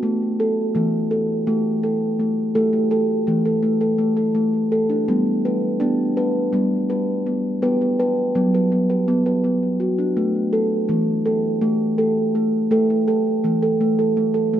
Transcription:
steel tongue drum
0.03 A3
0.40 A4
0.75 E3 A3
1.11 A4
1.47 A3
1.83 A4
2.19 A3
2.55 A3 A4
2.73 A3
2.91 A4
3.27 E3 A3
3.45 A4
3.63 A3
3.81 A4
3.98 A3
4.17 A4
4.35 A3
4.72 A4
4.90 D4
5.08 G3 B3
5.45 B4
5.80 B3 D4
6.17 B4
6.53 G3 B3
6.90 B4
7.26 B3
7.62 B3 B4
7.81 B3
8.00 B4
8.35 F#3 B3
8.54 B4
8.72 B3
8.90 B4
9.08 B3
9.26 B4
9.44 B3
9.80 F#4
9.98 D4
10.17 A3
10.53 A4
10.89 E3 A3
11.26 A4
11.61 A3
11.98 A4
12.35 A3
12.71 A3 A4
12.90 A3
13.08 A4
13.44 E3 A3
13.62 A4
13.81 A3
13.99 A4
14.17 A3
14.34 A4
14.53 A3

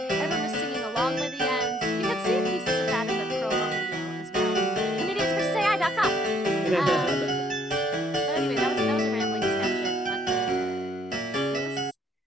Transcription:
harpsichord
0.10 E3 G3 B4 E5
0.31 A3 F#5
0.53 D3 B3
0.75 D4
0.96 E3 C4 G5
1.17 A5
1.40 D3 B3 G5
1.61 F#5
1.81 E3 A3 E5
2.03 G3 D5
2.24 F#3 A3
2.45 B3
2.66 E3 C4 A4 C5
2.88 A3 E5
3.08 B3 G4
3.30 C4
3.51 D#3 B3 F#4 D#5
3.72 B4
3.92 E3
4.34 F#3 A3 F#4 D#5
4.55 G3 F#5
4.76 D#3 A3
4.98 B3
5.19 E3 C4 E4 E5
5.39 D5
5.61 C5
5.82 B4
6.03 D3 B3 G4 E5
6.25 A3
6.45 E3 G3
6.66 F#3
6.86 B2 F#4 D5
7.07 C#3 E5
7.28 F#5
7.50 A5
7.71 D3 D4 G5
7.93 E3
8.14 D3 F#5
8.36 C#3
8.57 B2 G4 E5
8.77 A2 D5
8.99 E5
9.20 F#5
9.42 G2 E4 G5
9.63 B2 E5
9.85 F#5
10.06 G5
10.27 A#2 F#4 F#5
10.48 F#2
11.12 A#2 E5
11.34 C#3 D5
11.55 E5
11.77 F#5

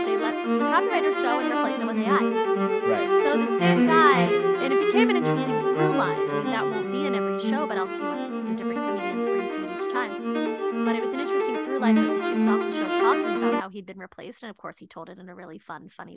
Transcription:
viola
0.07 G4
0.20 D#4
0.34 F4
0.47 A#3
0.62 D4
0.77 G4
0.90 F4
1.01 G4
1.15 F4
1.28 D4
1.42 D#4
1.52 D4
1.67 C4
1.79 A#3
1.94 A3
2.06 G3
2.20 A#3
2.33 A4
2.47 G4
2.57 G3
2.70 A4
2.83 G4
2.96 F4
3.08 G4
3.22 A4
3.34 A#3
3.48 G4
3.61 F3
3.77 B3
3.89 G#4
4.03 G4
4.15 F3
4.29 G#4
4.42 G4
4.56 F4
4.69 G4
4.83 G#4
4.94 B3
5.09 G4
5.22 D#3
5.37 C4
5.49 A4
5.63 G4
5.76 D#3
5.92 C#4
6.05 A4
6.17 G4
6.29 D3
6.45 C4
6.59 G4
6.73 F#4
6.85 G3
7.43 A3
7.58 A4
7.72 G4
7.87 F4
8.01 D4
8.16 C4
8.31 A#3
8.44 A3
8.58 A#3
8.76 D4
8.88 G4
9.01 F4
9.14 A#3
9.26 G4
9.39 F4
9.52 D#4
9.66 F4
9.79 G4
9.94 D4
10.08 F4
10.21 A#3
10.35 D#4
10.46 A4
10.61 G4
10.73 A#3
10.86 A4
11.00 G4
11.15 F4
11.26 G4
11.40 A4
11.54 D#4
11.68 G4
11.81 A3
11.96 D#4
12.09 G4
12.22 F4
12.35 A3
12.47 G4
12.61 F4
12.74 D#4
12.87 F4
13.00 G4
13.12 D#4
13.25 F4
13.38 A#3
13.52 D4

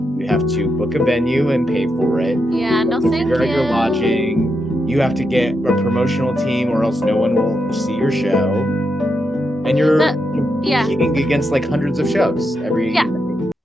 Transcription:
felt piano
Already playing: D3 A3 B3 G4
0.30 E2 F#4
0.65 E3 B3
1.00 E3 B3 B4
1.35 E3 B3
1.68 B2 A4
2.01 E3 B3 G4
2.35 E3 B3
2.52 E4
2.69 E3 B3 F#4
3.03 E2 E4
3.38 E3 C4 E4
3.70 G3 C4
3.87 F#4
4.03 E3 C4 G4
4.36 E2
4.70 E3 C4
5.02 G3 C4
5.35 E3 C4
5.69 G2 B4
6.03 D3 B3
6.36 A3 B3 D5
6.70 D3 B3
7.02 G3 C5
7.36 D3 B3 B4
7.69 A3 B3
8.00 D3 B3 G4
8.33 G2 B4
8.67 D3 B3
9.00 A3 B3 D5
9.33 D3 B3
9.65 D3 C5
9.99 D3 B3 B4
10.33 A3 B3
10.66 D3 B3 G4
10.84 A4
11.00 E2 B4
11.34 E3 B3 A4
11.68 F#3 B3
12.02 E3 B3 G4
12.19 B4
12.36 B2 A4
12.70 E3 B3 B4
13.05 F#3 B3
13.39 E3 B3 A4

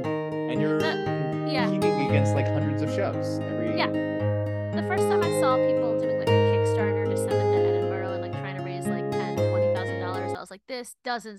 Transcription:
steel-string acoustic guitar
0.04 D#3 A#4
0.32 A#4
0.55 G#3
0.80 G4
1.06 D#3
1.32 D#4
1.58 G3
1.82 G#4
2.09 G#2 D#4
2.36 D#4
2.61 G#3
2.87 C4
3.13 D#3
3.41 D#4
3.67 C4
3.94 D#4
4.20 G#2
4.46 D#4
4.73 G#3
4.97 G#4
5.22 D#3 C5
5.51 D#4
5.77 C4
6.03 D#4
6.27 G#2 A#4
6.79 G#3
7.05 C4
7.30 G#2 G#4
7.57 F4
7.82 C4
8.08 F4
8.33 C#3
8.58 F4
8.85 G#3
9.12 G#4
9.37 G#2 C5
9.62 F4
9.76 A#4
9.88 C#4
10.14 G#4

